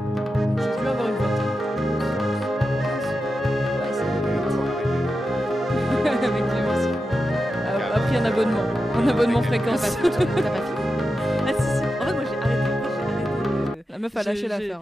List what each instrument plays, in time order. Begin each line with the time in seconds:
Already playing: tuba G#2, hammered dulcimer G#3, clarinet G#4
0.06 darbuka dum
0.15 hammered dulcimer G#3 C4 D#4 G#4, darbuka tek
0.26 darbuka tek
0.34 tuba G#2, accordion D#4, clarinet G#4, darbuka dum
0.57 hammered dulcimer G#3 C4 D#4 G#4, accordion G4, clarinet A#4, darbuka tek
0.76 tuba D#2, accordion G#4, clarinet C5, darbuka tek
0.98 hammered dulcimer G#3 C4, accordion F4, clarinet G#4, darbuka tek
1.02 hammered dulcimer D#4 G#4
1.18 tuba G#2, accordion G#4, clarinet C5, darbuka dum
1.40 hammered dulcimer G#3 C4 D#4 G#4, darbuka tek
1.51 darbuka tek
1.56 hammered dulcimer G#3 C4 D#4 G#4, accordion G4, clarinet A#4, darbuka tek
1.74 tuba D#2, accordion G#4, clarinet C5, darbuka tek
1.89 darbuka tek
1.99 hammered dulcimer G#3 C4 D#4 G#4, accordion A#4, clarinet C#5, darbuka tek
2.16 tuba G#2, accordion G#4, clarinet C5, darbuka tek
2.31 darbuka tek
2.40 hammered dulcimer G#3 C4 D#4 G#4, accordion G#4, clarinet C5, darbuka tek
2.58 tuba C#2, accordion G#4, clarinet C#5, darbuka dum
2.78 hammered dulcimer G#3, accordion C5, clarinet D#5
2.83 hammered dulcimer C#4 F4 G#4, darbuka tek
2.99 tuba G#1, accordion G#4, clarinet C#5
3.04 darbuka tek
3.20 hammered dulcimer G#3 C#4 F4 G#4, accordion G#4, clarinet C5
3.26 darbuka tek
3.39 accordion G#4, clarinet C#5
3.44 tuba C#2, darbuka dum
3.64 hammered dulcimer G#3 C#4 F4 G#4, darbuka tek
3.77 hammered dulcimer G#3, accordion G#4, clarinet C5
3.81 hammered dulcimer C#4 F4 G#4, darbuka tek
3.97 accordion F4, clarinet A#4
4.01 tuba G#1, darbuka tek
4.13 darbuka tek
4.19 hammered dulcimer G#3 C#4 F4, accordion F4, clarinet G#4
4.23 hammered dulcimer G#4, darbuka tek
4.39 accordion C#4, clarinet G4
4.43 tuba C#2, darbuka tek
4.56 darbuka tek
4.60 hammered dulcimer G#3 C#4, accordion F4, clarinet G#4
4.65 hammered dulcimer F4 G#4, darbuka tek
4.79 accordion F4, clarinet G#4
4.85 tuba F2, darbuka dum
5.05 hammered dulcimer G#3 C4 F4 G#4, accordion G4, clarinet A#4
5.09 darbuka tek
5.22 accordion G#4, clarinet C5
5.27 tuba C2, darbuka tek
5.46 hammered dulcimer G#3 C4 F4 G#4, accordion F4, clarinet G#4
5.51 darbuka tek
5.64 accordion G#4, clarinet C5
5.69 tuba F2, darbuka dum
5.88 hammered dulcimer G#3 C4 F4 G#4, darbuka tek
6.02 darbuka tek
6.07 hammered dulcimer G#3 C4 F4 G#4, accordion G4, clarinet A#4, darbuka tek
6.23 tuba C2, accordion G#4, clarinet C5
6.28 darbuka tek
6.41 darbuka tek
6.47 hammered dulcimer G#3 C4 F4 G#4, accordion A#4, clarinet C#5
6.51 darbuka tek
6.66 tuba F2, accordion G#4, clarinet C5
6.70 darbuka tek
6.83 darbuka tek
6.89 hammered dulcimer G#3 C4 F4 G#4
6.93 darbuka tek
7.08 tuba D#2, accordion A#4, clarinet C#5
7.12 darbuka dum
7.24 darbuka tek
7.29 hammered dulcimer G3 A#3 D#4 G4, accordion C5, clarinet D#5
7.34 darbuka tek
7.44 darbuka tek
7.50 tuba A#1, accordion A#4, clarinet C#5, darbuka tek
7.65 darbuka tek
7.71 hammered dulcimer G3 A#3 D#4 G4, accordion G#4, clarinet C5
7.77 darbuka tek
7.87 darbuka tek
7.92 tuba D#2, accordion A#4, clarinet C#5, darbuka dum
8.13 hammered dulcimer G3 A#3 D#4 G4, darbuka tek
8.26 clarinet C5, darbuka tek
8.30 hammered dulcimer G3 A#3 D#4 G4, accordion G#4
8.35 darbuka tek
8.45 accordion G4, clarinet A#4, darbuka tek
8.51 tuba A#1, darbuka tek
8.66 darbuka tek
8.71 hammered dulcimer G3 A#3 D#4 G4, accordion F4, clarinet G#4
8.76 darbuka tek
8.85 darbuka tek
8.90 tuba D#2, accordion D#4, clarinet G4, darbuka tek, darbuka dum
9.13 hammered dulcimer G3 A#3 D#4 G4, accordion G4, clarinet A#4
9.17 darbuka tek
9.27 darbuka tek
9.33 tuba G#1, accordion D#4, clarinet G#4, darbuka dum
9.56 hammered dulcimer G#3 C4 D#4 G#4, accordion G4, clarinet A#4, darbuka tek
9.75 tuba D#2, accordion G#4, clarinet C5, darbuka tek
9.96 hammered dulcimer G#3 C4 D#4 G#4, accordion F4, clarinet G#4
10.01 darbuka tek
10.16 accordion G#4, clarinet C5, darbuka dum
10.20 tuba G#1
10.26 accordion A#4, clarinet C#5
10.31 accordion G#4, clarinet C5
10.40 hammered dulcimer G#3 C4 D#4 G#4, darbuka tek
10.49 darbuka tek
10.56 hammered dulcimer G#3 C4 D#4 G#4, accordion G4, clarinet A#4, darbuka tek
10.75 tuba D#2, accordion G#4, clarinet C5, darbuka tek
10.89 darbuka tek
10.97 hammered dulcimer G#3 C4 D#4 G#4, accordion A#4, clarinet C#5, darbuka tek
11.17 tuba G#1, accordion G#4, clarinet C5, darbuka tek
11.29 darbuka tek
11.39 hammered dulcimer G#3 C4 D#4 G#4, accordion G#4, clarinet C5, darbuka tek
11.59 tuba C#2, accordion G#4, clarinet C#5, darbuka dum
11.82 hammered dulcimer G#3 C#4 F4 G#4, accordion C5, clarinet D#5, darbuka tek
12.00 tuba G#1, accordion G#4, clarinet C#5, darbuka tek
12.24 hammered dulcimer G#3 C#4 F4 G#4, accordion G#4, clarinet C5, darbuka tek
12.41 tuba C#2, accordion G#4, clarinet C#5
12.45 darbuka dum
12.65 hammered dulcimer G#3 C#4 F4 G#4, darbuka tek
12.75 darbuka tek
12.80 hammered dulcimer G#3 C#4 F4 G#4, accordion G#4, clarinet C5
12.84 darbuka tek
12.98 tuba G#1, accordion F4, clarinet A#4, darbuka tek
13.14 darbuka tek
13.20 hammered dulcimer G#3 C#4 F4 G#4, accordion F4, clarinet G#4
13.26 darbuka tek
13.39 accordion C#4, clarinet G4
13.43 tuba C#2, darbuka tek
13.56 darbuka tek
13.64 hammered dulcimer G#3 C#4 F4 G#4, darbuka tek